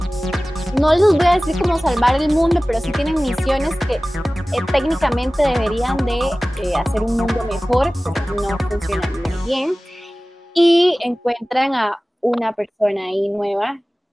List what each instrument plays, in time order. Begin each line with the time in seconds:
Already playing: ambient pad F#4 C#5 G#5
0.01 analog synth bass F#1, acid bass F#3, closed hi-hat, high woodblock
0.12 analog synth bass F#1, open hi-hat
0.23 analog synth bass F#1, acid bass F#3, closed hi-hat
0.34 acid bass F#4, kick, clap, closed hi-hat, high woodblock
0.45 analog synth bass F#1, acid bass F#4, closed hi-hat
0.56 analog synth bass F#1, acid bass F#3, open hi-hat, high woodblock
0.66 analog synth bass F#1, acid bass F#3, closed hi-hat
0.77 acid bass F#3, kick, closed hi-hat
0.88 analog synth bass F#2, closed hi-hat, high woodblock
0.99 analog synth bass F#2, open hi-hat
1.10 analog synth bass F#2, acid bass E3, closed hi-hat, high woodblock
1.21 acid bass C#4, kick, clap, closed hi-hat
1.32 analog synth bass F#1, acid bass F#3, closed hi-hat
1.42 analog synth bass F#1, open hi-hat, high woodblock
1.53 analog synth bass G#1, acid bass F#3, closed hi-hat
1.64 acid bass F#4, kick, closed hi-hat, high woodblock
1.75 analog synth bass A1, acid bass F#4, closed hi-hat
1.86 analog synth bass A1, acid bass F#3, open hi-hat
1.97 analog synth bass A1, acid bass F#3, clap, closed hi-hat, high woodblock
2.08 acid bass F#3, kick, clap, closed hi-hat
2.19 analog synth bass G#1, closed hi-hat, high woodblock
2.29 analog synth bass G#1, acid bass F#3, open hi-hat
2.40 analog synth bass G#1, closed hi-hat
2.51 acid bass F#3, kick, closed hi-hat
2.62 analog synth bass F#1, closed hi-hat, high woodblock
2.73 analog synth bass F#1, open hi-hat
2.84 analog synth bass F#1, acid bass E3, closed hi-hat
2.95 acid bass C#4, kick, clap, closed hi-hat, high woodblock
3.06 analog synth bass F#1, acid bass F#3, closed hi-hat
3.16 analog synth bass F#1, open hi-hat, high woodblock
3.27 analog synth bass F#1, acid bass F#3, closed hi-hat
3.38 acid bass F#4, kick, closed hi-hat
3.49 analog synth bass F#1, acid bass F#4, closed hi-hat, high woodblock
3.60 analog synth bass F#1, acid bass F#3, open hi-hat
3.71 analog synth bass F#1, acid bass F#3, closed hi-hat, high woodblock
3.82 acid bass F#3, kick, clap, closed hi-hat
3.92 analog synth bass F#1, closed hi-hat
4.03 analog synth bass F#1, open hi-hat, high woodblock
4.14 analog synth bass F#1, acid bass E3, closed hi-hat
4.25 acid bass C#4, kick, closed hi-hat, high woodblock
4.36 analog synth bass F#2, acid bass F#3, closed hi-hat
4.47 analog synth bass F#2, open hi-hat
4.58 analog synth bass F#2, acid bass F#3, closed hi-hat, high woodblock
4.69 acid bass F#4, kick, clap, closed hi-hat
4.79 analog synth bass F#1, acid bass F#4, closed hi-hat, high woodblock
4.90 analog synth bass F#1, acid bass F#3, open hi-hat
5.01 analog synth bass G#1, acid bass F#3, closed hi-hat
5.12 acid bass F#3, kick, closed hi-hat, high woodblock
5.23 analog synth bass B1, closed hi-hat
5.34 analog synth bass E1, open hi-hat, high woodblock
5.45 analog synth bass E1, acid bass E3, clap, closed hi-hat
5.56 acid bass C#4, kick, clap, closed hi-hat
5.66 analog synth bass G#1, acid bass F#3, closed hi-hat, high woodblock
5.77 analog synth bass G#1, open hi-hat
5.88 analog synth bass G#1, acid bass F#3, closed hi-hat, high woodblock
5.99 acid bass F#4, kick, closed hi-hat
6.10 analog synth bass F#1, acid bass F#4, closed hi-hat
6.21 analog synth bass F#1, acid bass F#3, open hi-hat, high woodblock
6.32 analog synth bass F#1, acid bass F#3, closed hi-hat
6.42 acid bass F#3, kick, clap, closed hi-hat, high woodblock
6.53 analog synth bass F#1, closed hi-hat
6.64 analog synth bass F#1, open hi-hat
6.75 analog synth bass F#1, acid bass E3, closed hi-hat, high woodblock
6.86 acid bass C#4, kick, closed hi-hat
6.97 analog synth bass F#1, acid bass F#3, closed hi-hat, high woodblock
7.08 analog synth bass F#1, open hi-hat
7.19 analog synth bass F#1, acid bass F#3, closed hi-hat
7.29 acid bass F#4, kick, clap, closed hi-hat, high woodblock
7.40 analog synth bass F#1, acid bass F#4, closed hi-hat
7.51 analog synth bass F#1, acid bass F#3, open hi-hat, high woodblock
7.62 analog synth bass F#1, acid bass F#3, closed hi-hat
7.73 acid bass F#3, kick, closed hi-hat
7.84 analog synth bass F#2, closed hi-hat, high woodblock
7.95 analog synth bass F#2, open hi-hat
8.05 analog synth bass F#2, acid bass E3, closed hi-hat, high woodblock
8.16 acid bass C#4, kick, clap, closed hi-hat
8.27 analog synth bass F#1, acid bass F#3, closed hi-hat
8.38 analog synth bass F#1, open hi-hat, high woodblock
8.49 analog synth bass G#1, acid bass F#3, closed hi-hat
8.60 acid bass F#4, kick, closed hi-hat, high woodblock
8.71 analog synth bass B1, acid bass F#4, closed hi-hat
8.82 analog synth bass B1, acid bass E3, open hi-hat
8.92 analog synth bass B1, acid bass E3, clap, closed hi-hat, high woodblock
9.03 acid bass F#4, kick, clap, closed hi-hat
9.14 analog synth bass F#1, closed hi-hat, high woodblock
9.25 analog synth bass F#1, acid bass F#3, ambient pad F#4, kick, crash
9.32 ambient pad C#5
9.60 ambient pad G#5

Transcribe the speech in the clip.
no les voy a decir cómo salvar el mundo, pero sí tienen misiones que eh, técnicamente deberían de eh, hacer un mundo mejor, pero no funciona muy bien. Y encuentran a una persona ahí nueva